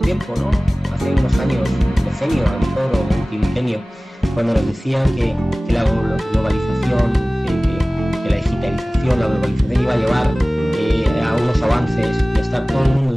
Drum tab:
RD |----------------|----------------|x-xxx-xxx-xxx-xx|x-xxx-xxx-xxx-xx|
HH |xxx-xxxxx-xxx-x-|----------------|----------------|----------------|
SD |rr-r-r-r-rr-r--r|o-oo-o----o-o--o|r-r-r-r-r-r-r-r-|r-r-r-r-r-r-r-r-|
BD |o--oo--oo--oo--o|o-oo-o----o-o--o|o--oo--oo--oo--o|o--oo--oo--oo--o|

RD |x-xxx-xxx-xxx-xx|
HH |----------------|
SD |r-r-r-r-r-r-r-r-|
BD |o--oo--oo--oo--o|